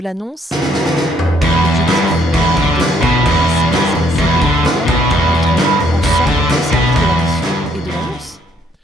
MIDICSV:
0, 0, Header, 1, 8, 480
1, 0, Start_track
1, 0, Key_signature, 1, "minor"
1, 0, Tempo, 460476
1, 1491, Time_signature, 4, 2, 24, 8
1, 9117, End_track
2, 0, Start_track
2, 0, Title_t, "Overdriven electric guitar"
2, 0, Program_c, 0, 29
2, 4371, Note_on_c, 0, 40, 115
2, 4604, Note_off_c, 0, 40, 0
2, 5105, Note_on_c, 0, 47, 93
2, 5331, Note_off_c, 0, 47, 0
2, 8473, Note_on_c, 0, 50, 102
2, 8696, Note_off_c, 0, 50, 0
2, 8705, Note_on_c, 0, 43, 107
2, 9117, Note_off_c, 0, 43, 0
2, 9117, End_track
3, 0, Start_track
3, 0, Title_t, "Distorted electric guitar"
3, 0, Program_c, 1, 30
3, 1484, Note_on_c, 1, 40, 114
3, 1960, Note_off_c, 1, 40, 0
3, 1968, Note_on_c, 1, 43, 98
3, 2195, Note_off_c, 1, 43, 0
3, 2199, Note_on_c, 1, 40, 71
3, 2397, Note_off_c, 1, 40, 0
3, 2425, Note_on_c, 1, 40, 111
3, 2670, Note_off_c, 1, 40, 0
3, 2676, Note_on_c, 1, 50, 101
3, 2915, Note_off_c, 1, 50, 0
3, 3136, Note_on_c, 1, 47, 111
3, 3379, Note_on_c, 1, 40, 107
3, 3386, Note_off_c, 1, 47, 0
3, 3856, Note_off_c, 1, 40, 0
3, 3861, Note_on_c, 1, 43, 98
3, 4100, Note_off_c, 1, 43, 0
3, 4104, Note_on_c, 1, 40, 67
3, 4309, Note_off_c, 1, 40, 0
3, 4327, Note_on_c, 1, 40, 111
3, 4582, Note_off_c, 1, 40, 0
3, 4585, Note_on_c, 1, 50, 107
3, 4831, Note_off_c, 1, 50, 0
3, 5058, Note_on_c, 1, 47, 102
3, 5308, Note_off_c, 1, 47, 0
3, 5309, Note_on_c, 1, 40, 104
3, 5794, Note_off_c, 1, 40, 0
3, 5798, Note_on_c, 1, 43, 97
3, 6039, Note_off_c, 1, 43, 0
3, 6047, Note_on_c, 1, 40, 71
3, 6242, Note_off_c, 1, 40, 0
3, 6282, Note_on_c, 1, 40, 122
3, 6521, Note_off_c, 1, 40, 0
3, 6527, Note_on_c, 1, 50, 110
3, 6763, Note_off_c, 1, 50, 0
3, 6995, Note_on_c, 1, 47, 104
3, 7238, Note_off_c, 1, 47, 0
3, 7252, Note_on_c, 1, 40, 114
3, 7722, Note_off_c, 1, 40, 0
3, 7726, Note_on_c, 1, 43, 101
3, 7956, Note_off_c, 1, 43, 0
3, 7960, Note_on_c, 1, 40, 69
3, 8160, Note_off_c, 1, 40, 0
3, 8195, Note_on_c, 1, 40, 106
3, 8428, Note_on_c, 1, 50, 105
3, 8437, Note_off_c, 1, 40, 0
3, 8659, Note_on_c, 1, 43, 108
3, 8674, Note_off_c, 1, 50, 0
3, 9117, Note_off_c, 1, 43, 0
3, 9117, End_track
4, 0, Start_track
4, 0, Title_t, "Picked electric bass"
4, 0, Program_c, 2, 34
4, 1479, Note_on_c, 2, 28, 99
4, 1930, Note_off_c, 2, 28, 0
4, 1958, Note_on_c, 2, 31, 91
4, 2186, Note_off_c, 2, 31, 0
4, 2197, Note_on_c, 2, 28, 80
4, 2426, Note_off_c, 2, 28, 0
4, 2443, Note_on_c, 2, 28, 94
4, 2670, Note_off_c, 2, 28, 0
4, 2676, Note_on_c, 2, 38, 90
4, 2905, Note_off_c, 2, 38, 0
4, 3153, Note_on_c, 2, 35, 97
4, 3384, Note_off_c, 2, 35, 0
4, 3394, Note_on_c, 2, 28, 106
4, 3848, Note_off_c, 2, 28, 0
4, 3905, Note_on_c, 2, 31, 93
4, 4122, Note_off_c, 2, 31, 0
4, 4141, Note_on_c, 2, 28, 86
4, 4358, Note_off_c, 2, 28, 0
4, 4364, Note_on_c, 2, 28, 105
4, 4591, Note_off_c, 2, 28, 0
4, 4602, Note_on_c, 2, 38, 97
4, 4830, Note_off_c, 2, 38, 0
4, 5087, Note_on_c, 2, 35, 90
4, 5313, Note_off_c, 2, 35, 0
4, 5330, Note_on_c, 2, 28, 100
4, 5778, Note_off_c, 2, 28, 0
4, 5822, Note_on_c, 2, 31, 105
4, 6041, Note_off_c, 2, 31, 0
4, 6070, Note_on_c, 2, 28, 86
4, 6282, Note_off_c, 2, 28, 0
4, 6289, Note_on_c, 2, 28, 96
4, 6514, Note_off_c, 2, 28, 0
4, 6533, Note_on_c, 2, 38, 90
4, 6757, Note_off_c, 2, 38, 0
4, 7014, Note_on_c, 2, 35, 101
4, 7237, Note_off_c, 2, 35, 0
4, 7251, Note_on_c, 2, 28, 99
4, 7699, Note_off_c, 2, 28, 0
4, 7731, Note_on_c, 2, 31, 90
4, 7956, Note_off_c, 2, 31, 0
4, 7963, Note_on_c, 2, 28, 83
4, 8192, Note_off_c, 2, 28, 0
4, 8207, Note_on_c, 2, 28, 100
4, 8434, Note_off_c, 2, 28, 0
4, 8438, Note_on_c, 2, 38, 98
4, 8669, Note_off_c, 2, 38, 0
4, 8677, Note_on_c, 2, 31, 100
4, 9117, Note_off_c, 2, 31, 0
4, 9117, End_track
5, 0, Start_track
5, 0, Title_t, "Muted distorted electric guitar strokes"
5, 2907, Note_on_c, 9, 29, 62
5, 3011, Note_off_c, 9, 29, 0
5, 4819, Note_on_c, 9, 29, 65
5, 4923, Note_off_c, 9, 29, 0
5, 6762, Note_on_c, 9, 29, 63
5, 6866, Note_off_c, 9, 29, 0
5, 9117, End_track
6, 0, Start_track
6, 0, Title_t, "Muted overdriven electric guitar strokes"
6, 2922, Note_on_c, 9, 29, 55
6, 3027, Note_off_c, 9, 29, 0
6, 4872, Note_on_c, 9, 29, 60
6, 4976, Note_off_c, 9, 29, 0
6, 6776, Note_on_c, 9, 29, 61
6, 6880, Note_off_c, 9, 29, 0
6, 9117, End_track
7, 0, Start_track
7, 0, Title_t, "Muted picked electric bass strokes"
7, 2922, Note_on_c, 9, 29, 47
7, 3026, Note_off_c, 9, 29, 0
7, 4844, Note_on_c, 9, 29, 45
7, 4948, Note_off_c, 9, 29, 0
7, 6795, Note_on_c, 9, 29, 47
7, 6899, Note_off_c, 9, 29, 0
7, 9117, End_track
8, 0, Start_track
8, 0, Title_t, "Drums"
8, 533, Note_on_c, 9, 38, 70
8, 638, Note_off_c, 9, 38, 0
8, 647, Note_on_c, 9, 38, 81
8, 751, Note_off_c, 9, 38, 0
8, 768, Note_on_c, 9, 38, 79
8, 872, Note_off_c, 9, 38, 0
8, 891, Note_on_c, 9, 38, 83
8, 996, Note_off_c, 9, 38, 0
8, 1008, Note_on_c, 9, 38, 100
8, 1112, Note_off_c, 9, 38, 0
8, 1242, Note_on_c, 9, 45, 93
8, 1346, Note_off_c, 9, 45, 0
8, 1477, Note_on_c, 9, 36, 105
8, 1482, Note_on_c, 9, 49, 87
8, 1581, Note_off_c, 9, 36, 0
8, 1586, Note_off_c, 9, 49, 0
8, 1719, Note_on_c, 9, 49, 67
8, 1824, Note_off_c, 9, 49, 0
8, 1955, Note_on_c, 9, 49, 84
8, 1967, Note_on_c, 9, 38, 109
8, 2059, Note_off_c, 9, 49, 0
8, 2071, Note_off_c, 9, 38, 0
8, 2198, Note_on_c, 9, 49, 63
8, 2302, Note_off_c, 9, 49, 0
8, 2438, Note_on_c, 9, 36, 107
8, 2440, Note_on_c, 9, 49, 87
8, 2542, Note_off_c, 9, 36, 0
8, 2545, Note_off_c, 9, 49, 0
8, 2678, Note_on_c, 9, 36, 107
8, 2678, Note_on_c, 9, 49, 64
8, 2782, Note_off_c, 9, 36, 0
8, 2782, Note_off_c, 9, 49, 0
8, 2916, Note_on_c, 9, 49, 91
8, 2929, Note_on_c, 9, 38, 127
8, 3020, Note_off_c, 9, 49, 0
8, 3033, Note_off_c, 9, 38, 0
8, 3155, Note_on_c, 9, 49, 66
8, 3156, Note_on_c, 9, 36, 113
8, 3259, Note_off_c, 9, 49, 0
8, 3260, Note_off_c, 9, 36, 0
8, 3396, Note_on_c, 9, 36, 109
8, 3399, Note_on_c, 9, 49, 90
8, 3501, Note_off_c, 9, 36, 0
8, 3503, Note_off_c, 9, 49, 0
8, 3640, Note_on_c, 9, 49, 68
8, 3745, Note_off_c, 9, 49, 0
8, 3883, Note_on_c, 9, 49, 75
8, 3896, Note_on_c, 9, 38, 104
8, 3987, Note_off_c, 9, 49, 0
8, 4000, Note_off_c, 9, 38, 0
8, 4118, Note_on_c, 9, 49, 61
8, 4222, Note_off_c, 9, 49, 0
8, 4362, Note_on_c, 9, 36, 100
8, 4365, Note_on_c, 9, 49, 77
8, 4466, Note_off_c, 9, 36, 0
8, 4469, Note_off_c, 9, 49, 0
8, 4602, Note_on_c, 9, 49, 60
8, 4603, Note_on_c, 9, 36, 106
8, 4706, Note_off_c, 9, 49, 0
8, 4707, Note_off_c, 9, 36, 0
8, 4844, Note_on_c, 9, 49, 79
8, 4857, Note_on_c, 9, 38, 127
8, 4948, Note_off_c, 9, 49, 0
8, 4961, Note_off_c, 9, 38, 0
8, 5084, Note_on_c, 9, 49, 60
8, 5088, Note_on_c, 9, 36, 118
8, 5188, Note_off_c, 9, 49, 0
8, 5192, Note_off_c, 9, 36, 0
8, 5319, Note_on_c, 9, 49, 76
8, 5327, Note_on_c, 9, 36, 104
8, 5424, Note_off_c, 9, 49, 0
8, 5432, Note_off_c, 9, 36, 0
8, 5573, Note_on_c, 9, 49, 58
8, 5677, Note_off_c, 9, 49, 0
8, 5806, Note_on_c, 9, 49, 83
8, 5818, Note_on_c, 9, 38, 102
8, 5910, Note_off_c, 9, 49, 0
8, 5923, Note_off_c, 9, 38, 0
8, 6048, Note_on_c, 9, 49, 69
8, 6152, Note_off_c, 9, 49, 0
8, 6288, Note_on_c, 9, 49, 79
8, 6292, Note_on_c, 9, 36, 108
8, 6392, Note_off_c, 9, 49, 0
8, 6397, Note_off_c, 9, 36, 0
8, 6534, Note_on_c, 9, 36, 111
8, 6534, Note_on_c, 9, 49, 69
8, 6639, Note_off_c, 9, 36, 0
8, 6639, Note_off_c, 9, 49, 0
8, 6769, Note_on_c, 9, 49, 99
8, 6782, Note_on_c, 9, 38, 123
8, 6874, Note_off_c, 9, 49, 0
8, 6886, Note_off_c, 9, 38, 0
8, 7011, Note_on_c, 9, 49, 68
8, 7014, Note_on_c, 9, 36, 104
8, 7115, Note_off_c, 9, 49, 0
8, 7118, Note_off_c, 9, 36, 0
8, 7252, Note_on_c, 9, 49, 82
8, 7255, Note_on_c, 9, 36, 114
8, 7357, Note_off_c, 9, 49, 0
8, 7360, Note_off_c, 9, 36, 0
8, 7493, Note_on_c, 9, 49, 64
8, 7597, Note_off_c, 9, 49, 0
8, 7736, Note_on_c, 9, 49, 82
8, 7749, Note_on_c, 9, 38, 111
8, 7841, Note_off_c, 9, 49, 0
8, 7853, Note_off_c, 9, 38, 0
8, 7984, Note_on_c, 9, 49, 63
8, 8088, Note_off_c, 9, 49, 0
8, 8231, Note_on_c, 9, 38, 66
8, 8336, Note_off_c, 9, 38, 0
8, 8346, Note_on_c, 9, 38, 56
8, 8450, Note_off_c, 9, 38, 0
8, 8463, Note_on_c, 9, 38, 78
8, 8567, Note_off_c, 9, 38, 0
8, 8584, Note_on_c, 9, 38, 69
8, 8689, Note_off_c, 9, 38, 0
8, 8700, Note_on_c, 9, 38, 90
8, 8805, Note_off_c, 9, 38, 0
8, 8828, Note_on_c, 9, 38, 78
8, 8932, Note_off_c, 9, 38, 0
8, 8949, Note_on_c, 9, 38, 106
8, 9053, Note_off_c, 9, 38, 0
8, 9062, Note_on_c, 9, 38, 92
8, 9117, Note_off_c, 9, 38, 0
8, 9117, End_track
0, 0, End_of_file